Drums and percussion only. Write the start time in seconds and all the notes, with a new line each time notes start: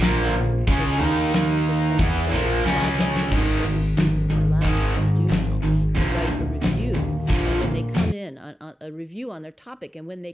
0.01 snare, closed hi-hat
0.68 kick, closed hi-hat
1.33 snare, closed hi-hat
1.99 kick, closed hi-hat
2.67 snare
2.83 snare
2.99 snare
3.16 snare
3.32 kick, crash
3.65 closed hi-hat
3.97 snare, closed hi-hat
4.31 closed hi-hat
4.65 kick, closed hi-hat
4.98 closed hi-hat
5.31 snare, closed hi-hat
5.65 closed hi-hat
5.98 kick, closed hi-hat
6.32 closed hi-hat
6.63 snare, closed hi-hat
6.97 closed hi-hat
7.29 kick, closed hi-hat
7.62 closed hi-hat
7.96 snare, closed hi-hat